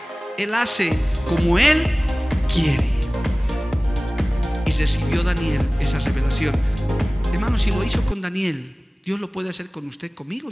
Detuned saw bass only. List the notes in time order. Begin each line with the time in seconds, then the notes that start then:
0.91 C2
1.27 C2
1.62 C2
1.97 C2
2.09 C2
2.44 C2
2.55 C2
2.79 A#1
3.14 A#1
3.49 A#1
3.84 A#1
3.96 A#1
4.31 A#1
4.43 A#1
4.66 G#1
5.01 G#1
5.37 G#1
5.72 G#1
5.84 G#1
6.19 G#1
6.30 G#1
6.54 G#1
6.89 G#1
7.24 G#1
7.59 G#1
7.71 G#1
8.06 G#2